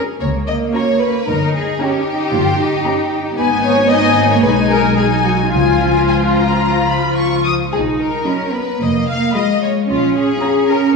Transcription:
0.20 double bass section C#2, cello section A#3, violin section C#5
0.47 violin section D#5
0.74 viola section C#4 F#4, violin section C#5 A#5
1.00 violin section B4
1.27 double bass section G1, cello section D#4, violin section A#4
1.55 violin section G#4
1.80 viola section C#4 D#4, cello section C#4, violin section G4 A#5
2.07 cello section D#4
2.33 double bass section G1, cello section F4
2.60 cello section D#4
2.85 viola section C#4 D#4, violin section A#5
3.36 double bass section G#1, viola section B3 D#4, cello section B3, violin section B4 G#5
3.63 violin section C#5
3.89 viola section B3 D#4, violin section D#5 G#5
4.16 viola section A#3
4.30 violin section C#5
4.42 double bass section B1, viola section G#3 D#4, cello section D#4, violin section B4 G#5
4.69 violin section A#4
4.95 viola section G#3 D#4, cello section D#4, violin section G#4 G#5
5.23 viola section F#3, violin section F#4
5.50 double bass section C#2, viola section F3 F4, cello section F4, violin section F4 G#5
6.07 violin section G#5
6.34 violin section A#5
6.88 violin section B5
7.17 violin section C#6
7.45 violin section D#6
7.71 double bass section B1, cello section D#4, violin section G#4
7.99 violin section A#4
8.26 viola section F#3 D#4, cello section C#4, violin section B5
8.53 cello section B3, violin section B4
8.79 double bass section F1, cello section A#3, violin section D#5
9.08 violin section F5
9.34 cello section G#3, viola section G#3 F4, violin section D#5 B5
9.62 violin section C#5
9.88 double bass section A#1, cello section C#4, violin section F4
10.15 violin section G#4
10.40 cello section C#4, viola section C#4 F4, violin section A#5
10.69 violin section A#4

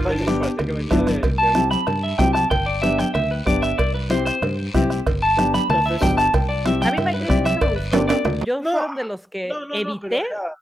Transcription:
Already playing: fingered electric bass G1, clean electric guitar F4
0.11 clean electric guitar D4, high conga
0.27 upright piano B3 D4 G4, clean electric guitar G4, bombo rim, high conga, short guiro
0.43 bombo rim, short guiro
0.59 fingered electric bass D2, bombo rim, cowbell, low conga, long guiro
0.76 high conga
0.91 fingered electric bass G1, upright piano B3 D4 E4, bombo low, bombo rim, high conga, low timbale, short guiro
1.07 bombo rim, high conga, short guiro
1.23 fingered electric bass C2, bombo low, bombo rim, cowbell, low conga, long guiro
1.38 clean electric guitar A5, high conga
1.55 upright piano C4 E4 G4, bombo rim, high conga, short guiro
1.71 clean electric guitar B5, bombo rim, high conga, short guiro
1.87 fingered electric bass G2, clean electric guitar A5, bombo rim, cowbell, low conga, long guiro
2.03 clean electric guitar E5, high conga
2.18 fingered electric bass C2, upright piano C4 E4 G4, clean electric guitar G5, bombo low, bombo rim, high conga, low timbale, short guiro
2.33 clean electric guitar A5, bombo rim, high conga, short guiro
2.50 fingered electric bass G1, clean electric guitar G5, bombo low, bombo rim, cowbell, low conga, long guiro
2.66 clean electric guitar D5, high conga
2.82 upright piano B3 D4 G4, clean electric guitar E5, bombo rim, high conga, short guiro
2.99 clean electric guitar G5, bombo rim, high conga, short guiro
3.14 fingered electric bass D2, clean electric guitar E5, bombo rim, cowbell, low conga, long guiro
3.31 clean electric guitar B4, high conga
3.46 fingered electric bass G1, upright piano B3 D4 G4, clean electric guitar D5, bombo low, bombo rim, high conga, short guiro
3.62 clean electric guitar E5, bombo rim, short guiro
3.78 fingered electric bass C2, clean electric guitar D5, bombo low, bombo rim, cowbell, long guiro
3.94 clean electric guitar B4, high conga
4.10 upright piano C4 E4 G4, clean electric guitar C5, bombo rim, high conga, short guiro
4.25 clean electric guitar C5, bombo rim, short guiro
4.42 fingered electric bass G2, bombo rim, cowbell, low conga, long guiro
4.59 high conga
4.74 fingered electric bass C2, upright piano C4 E4 G4, bombo low, bombo rim, high conga, low conga, short guiro
4.90 bombo rim, short guiro
5.06 fingered electric bass G1, bombo low, bombo rim, cowbell, low conga, long guiro
5.22 clean electric guitar A5, high conga
5.37 upright piano B3 D4 G4, bombo rim, high conga, short guiro
5.54 clean electric guitar B5, bombo rim, high conga, short guiro
5.69 fingered electric bass D2, clean electric guitar A5, bombo rim, cowbell, low conga, long guiro
5.86 clean electric guitar E5, high conga
6.01 fingered electric bass G1, upright piano B3 D4 G4, clean electric guitar G5, bombo low, bombo rim, high conga, low conga, low timbale, short guiro
6.17 clean electric guitar A5, bombo rim, short guiro
6.34 fingered electric bass C2, clean electric guitar G5, bombo low, bombo rim, cowbell, low conga, long guiro
6.49 clean electric guitar D5, high conga
6.65 upright piano C4 E4 G4, clean electric guitar E5, bombo rim, high conga, short guiro
6.82 clean electric guitar G5, bombo rim, high conga, short guiro
6.97 fingered electric bass G2, clean electric guitar E5, bombo rim, cowbell, low conga, long guiro
7.13 clean electric guitar B4, high conga
7.28 fingered electric bass C2, upright piano C4 E4 G4, clean electric guitar D5, bombo low, bombo rim, high conga, low conga, short guiro
7.45 clean electric guitar E5, bombo rim, high conga, short guiro
7.61 fingered electric bass G1, clean electric guitar D5, bombo low, bombo rim, cowbell, long guiro
7.76 clean electric guitar B4, high conga
7.92 upright piano B3 D4 G4, clean electric guitar D5, bombo rim, high conga, high timbale, short guiro
8.08 clean electric guitar D5, bombo rim, high timbale, short guiro
8.25 fingered electric bass D2, bombo rim, cowbell, low conga, low timbale, long guiro
8.40 high conga, low timbale

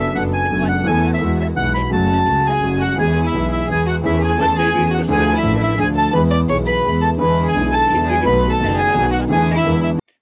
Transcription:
Already playing: double bass F#1, grand piano F#2 F#3 B3 D4 A4, string section B3 D4 A4, bandoneon E5
0.15 double bass F#1, grand piano F#2 F#3 B3 D4 A4, string section B3 D4 A4, bandoneon F#5
0.33 bandoneon G#5
0.49 double bass F#1, grand piano F#2 F#3 B3 D4, string section B3 D4 A4
0.53 grand piano A4
0.69 bandoneon F#5
0.83 grand piano E2 E3 A3 B3, double bass E2, string section B3 E4 A4, bandoneon G#5
0.88 grand piano A4
1.14 bandoneon E5
1.19 grand piano E2 E3 G#3 B3, double bass E2, string section G#3 E4 F#4
1.23 grand piano F#4
1.40 bandoneon E5
1.55 grand piano B1 B2 E3 G#3 B3, double bass B1, string section G#3 E4 F#4, bandoneon F#5
1.59 grand piano F#4
1.74 bandoneon B5
1.90 double bass F#1, grand piano F#2 C#3 F#3 A3 F#4, string section A3 C#4 F#4, bandoneon A5
2.25 grand piano C#2 C#3 F#3 A3 F#4, double bass C#2, string section A3 C#4 F#4
2.45 violin G#4, bandoneon G#5
2.61 double bass F#1, grand piano F#2 C#3 F#3 A3 F#4, string section A3 C#4 F#4
2.80 violin F#4, bandoneon F#5
2.96 double bass E2, grand piano E2 E3 G#3 B3, string section B3 E4 G#4, violin G#4, bandoneon G#5
3.01 grand piano G#4
3.25 violin E4, bandoneon E5
3.32 grand piano B1 B2 E3 G#3 B3 G#4, double bass B1, string section B3 E4 G#4
3.51 violin E4, bandoneon E5
3.67 grand piano E2 E3 G#3 B3 G#4, double bass E2, string section B3 E4 G#4, violin G#4
3.72 bandoneon G#5
3.87 violin F#4, bandoneon F#5
4.03 grand piano E2 E3 A3 C#4 G#4, double bass E2, string section A3 C#4 G#4, violin E4, bandoneon E5
4.22 violin G#4, bandoneon G#5
4.38 grand piano E2 E3 A3 C#4 G#4, double bass E2, string section A3 C#4 G#4, violin A4, bandoneon A5
4.56 violin G#4, bandoneon G#5
4.73 grand piano E2 E3 A3 C#4, double bass E2, string section A3 C#4 G#4
4.77 grand piano G#4
4.91 violin F#4, bandoneon F#5
5.07 grand piano D2 D3 F3 A3 D4, double bass D2, string section A3 D4 F4, violin G#4
5.11 grand piano A4, bandoneon G#5
5.35 violin E4, bandoneon E5
5.42 grand piano A1 A2 F3 A3 D4 A4, double bass A1, string section A3 D4 F4
5.61 violin E4, bandoneon E5
5.76 grand piano D2 D3 F3 A3 D4 A4, string section A3 D4 F4, violin G#4
5.80 double bass D2, bandoneon G#5
5.96 violin A4, bandoneon A5
6.13 grand piano E2 E3 G#3 B3 G#4, double bass E2, string section G#3 B3 E4, violin B4, bandoneon B5
6.30 violin D5, bandoneon D6
6.47 grand piano B1 B2 E3 G#3 B3, double bass B1, string section G#3 B3 E4, violin C#5, bandoneon C#6
6.51 grand piano G#4
6.66 violin B4, bandoneon B5
6.84 grand piano E2 E3 G#3 B3 G#4, double bass E2, string section G#3 B3 E4
7.01 violin A4, bandoneon A5
7.17 grand piano E2 D3 E3 G#3 B3 E4, double bass E2, string section G#3 D4 E4, violin B4, bandoneon B5
7.45 violin G#4, bandoneon G#5
7.54 double bass B1, grand piano B1 B2 D3 G#3 B3 E4, string section G#3 D4 E4
7.72 violin A4, bandoneon A5
7.89 double bass E2, grand piano E2 D3 E3 G#3 B3 E4, string section G#3 D4 E4
8.07 violin G#4, bandoneon G#5
8.23 grand piano B1 B2 D#3 A3 B3 F#4, double bass B1, string section A3 B3 D#4, violin B4, bandoneon B5
8.50 violin A4, bandoneon A5
8.59 double bass F#1, grand piano F#1 F#2 D#3 A3 B3, string section A3 B3 D#4
8.63 grand piano F#4
8.76 violin G#4, bandoneon G#5
8.93 grand piano B1 B2 D#3 A3 B3, double bass B1, string section A3 B3 D#4
8.97 grand piano F#4
9.11 violin F#4, bandoneon F#5
9.28 grand piano E2 D3 E3 A3 B3, double bass E2, string section A3 D4 E4, violin G#4
9.32 grand piano E4, bandoneon G#5
9.55 violin E4, bandoneon E5
9.63 grand piano E2 D3 E3 G#3 B3 E4, double bass E2, string section G#3 D4 E4
9.81 violin E4, bandoneon E5

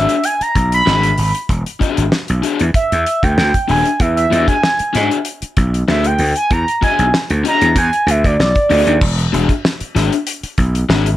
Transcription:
Already playing: overdriven electric guitar D4 F#4 G#4 E5, analog synth lead E5
0.09 closed hi-hat
0.24 analog synth lead G#5, closed hi-hat
0.41 analog synth lead A#5, muted slap bass stroke, closed hi-hat
0.56 slap bass B1, kick, closed hi-hat
0.72 analog synth lead B5, closed hi-hat
0.86 slap bass G#1, overdriven electric guitar D4 F#4 G#4 E5, snare
1.03 closed hi-hat
1.18 slap bass G#1, open hi-hat
1.35 closed hi-hat
1.49 slap bass E1, kick, closed hi-hat
1.66 closed hi-hat
1.80 overdriven electric guitar D4 F#4 G#4 E5, kick, closed hi-hat
1.97 slap bass G#1, closed hi-hat
2.12 snare
2.28 slap bass B1, closed hi-hat
2.42 overdriven electric guitar D4 F#4 G#4 E5, closed hi-hat
2.60 slap bass E2, closed hi-hat
2.74 analog synth lead E5, muted slap bass stroke, kick, closed hi-hat
2.92 slap bass E2, closed hi-hat
3.06 closed hi-hat
3.23 slap bass D2, analog synth lead G5, kick, closed hi-hat
3.38 slap bass D2, snare
3.54 kick, closed hi-hat
3.68 slap bass D#1, overdriven electric guitar D4 F#4 G#4 E5, analog synth lead G#5, open hi-hat
3.85 closed hi-hat
4.00 slap bass E2, analog synth lead E5, kick, closed hi-hat
4.16 analog synth lead E5, closed hi-hat
4.30 slap bass E2, overdriven electric guitar D4 F#4 G#4 E5, closed hi-hat
4.48 analog synth lead G#5, kick, closed hi-hat
4.63 snare
4.79 muted slap bass stroke, closed hi-hat
4.93 slap bass G#2, overdriven electric guitar D4 F#4 G#4 E5, snare, closed hi-hat
5.11 closed hi-hat
5.25 closed hi-hat
5.42 muted slap bass stroke, closed hi-hat
5.57 slap bass B1, kick, closed hi-hat
5.74 closed hi-hat
5.88 slap bass D2, overdriven electric guitar D4 F#4 G#4 E5, analog synth lead E5, snare
6.04 analog synth lead G5, closed hi-hat
6.18 slap bass D2, open hi-hat
6.36 analog synth lead G#5, closed hi-hat
6.51 slap bass E2, analog synth lead A#5, kick, closed hi-hat
6.68 closed hi-hat
6.81 overdriven electric guitar D4 F#4 G#4 E5, analog synth lead G#5, kick, closed hi-hat
6.99 slap bass B1, closed hi-hat
7.14 snare
7.30 slap bass D2, closed hi-hat
7.44 overdriven electric guitar D4 F#4 G#4 E5, closed hi-hat
7.48 analog synth lead A#5
7.61 slap bass E2, closed hi-hat
7.76 slap bass E2, analog synth lead G#5, kick, closed hi-hat
7.93 closed hi-hat
8.07 slap bass D2, analog synth lead E5, closed hi-hat
8.24 slap bass D2, analog synth lead D5, kick, closed hi-hat
8.39 slap bass B1, analog synth lead D5, snare
8.55 kick, closed hi-hat
8.70 slap bass D2, overdriven electric guitar D4 F#4 G#4 E5, open hi-hat
8.87 slap bass D#2, closed hi-hat
9.01 slap bass E1, kick, crash
9.19 closed hi-hat
9.32 slap bass E1, overdriven electric guitar D4 F#4 G#4 E5, closed hi-hat
9.49 kick, closed hi-hat
9.65 snare
9.80 muted slap bass stroke, closed hi-hat
9.95 slap bass G#1, overdriven electric guitar D4 F#4 G#4 E5, snare, closed hi-hat
10.13 closed hi-hat
10.27 closed hi-hat
10.43 muted slap bass stroke, closed hi-hat
10.58 slap bass B1, kick, closed hi-hat
10.75 closed hi-hat
10.89 slap bass G#1, overdriven electric guitar D4 F#4 G#4 E5, snare
11.06 closed hi-hat

